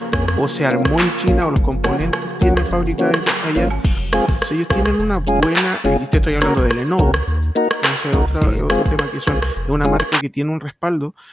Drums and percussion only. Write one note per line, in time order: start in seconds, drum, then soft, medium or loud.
0.00 shaker soft
0.13 kick medium
0.13 cross-stick loud
0.13 closed hi-hat medium
0.13 cabasa medium
0.13 shaker medium
0.28 cross-stick medium
0.28 shaker medium
0.42 shaker medium
0.57 shaker medium
0.70 closed hi-hat medium
0.70 cabasa medium
0.70 shaker medium
0.85 kick medium
0.85 cross-stick loud
0.85 shaker medium
0.99 clap medium
0.99 high woodblock medium
0.99 shaker medium
1.14 shaker medium
1.27 kick medium
1.27 closed hi-hat medium
1.27 cabasa medium
1.27 shaker medium
1.42 high woodblock medium
1.42 shaker medium
1.56 kick loud
1.56 shaker medium
1.71 shaker medium
1.84 cross-stick medium
1.84 closed hi-hat medium
1.84 cabasa medium
1.84 high woodblock medium
1.84 shaker medium
2.00 shaker medium
2.13 cross-stick medium
2.13 high woodblock medium
2.13 shaker medium
2.28 shaker soft
2.41 kick medium
2.41 closed hi-hat medium
2.41 cabasa medium
2.41 shaker medium
2.57 cross-stick medium
2.57 shaker medium
2.71 shaker medium
2.86 shaker medium
2.99 closed hi-hat medium
2.99 cabasa medium
2.99 shaker medium
3.14 cross-stick medium
3.14 shaker medium
3.27 cross-stick medium
3.27 clap loud
3.27 high woodblock medium
3.27 shaker medium
3.43 shaker medium
3.56 closed hi-hat medium
3.56 cabasa medium
3.56 shaker medium
3.71 high woodblock medium
3.71 shaker medium
3.84 kick loud
3.84 crash loud
3.84 shaker medium
4.00 shaker medium
4.13 cross-stick loud
4.13 closed hi-hat medium
4.13 shaker medium
4.28 kick medium
4.28 shaker medium
4.42 cross-stick medium
4.42 shaker medium
4.57 shaker soft
4.70 kick medium
4.70 cross-stick loud
4.70 closed hi-hat medium
4.70 shaker medium
4.86 cross-stick medium
4.86 shaker medium
4.99 shaker medium
5.14 shaker medium
5.28 closed hi-hat medium
5.28 shaker medium
5.43 cross-stick loud
5.43 shaker medium
5.56 clap loud
5.56 shaker medium
5.72 shaker medium
5.85 closed hi-hat medium
5.85 shaker medium
6.00 shaker medium
6.13 kick loud
6.13 shaker medium
6.28 shaker medium
6.42 cross-stick loud
6.42 closed hi-hat medium
6.42 shaker medium
6.57 kick medium
6.57 shaker medium
6.70 cross-stick medium
6.70 shaker medium
6.86 shaker soft
6.99 kick loud
6.99 closed hi-hat medium
6.99 shaker medium
7.14 cross-stick medium
7.14 shaker medium
7.27 shaker medium
7.42 shaker medium
7.56 closed hi-hat medium
7.56 shaker medium
7.71 cross-stick loud
7.71 shaker medium
7.84 cross-stick loud
7.84 clap loud
7.84 shaker medium
8.00 shaker medium
8.13 kick loud
8.13 closed hi-hat medium
8.13 shaker medium
8.28 shaker medium
8.42 kick loud
8.42 shaker medium
8.57 shaker medium
8.70 cross-stick loud
8.70 closed hi-hat medium
8.70 shaker medium
8.86 kick medium
8.86 shaker medium
8.99 cross-stick loud
8.99 shaker medium
9.14 shaker medium
9.27 kick loud
9.27 cross-stick loud
9.27 closed hi-hat medium
9.27 shaker medium
9.42 cross-stick medium
9.42 shaker medium
9.56 shaker medium
9.71 shaker medium
9.85 closed hi-hat medium
9.85 shaker medium
10.00 cross-stick loud
10.00 shaker medium
10.13 clap loud
10.13 shaker medium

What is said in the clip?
o se armó en China o los componentes tienen fábrica allá. Entonces ellos tienen una buena, y te estoy hablando de Lenovo, que ese es otro, otro tema, que son, es una marca que tiene un respaldo,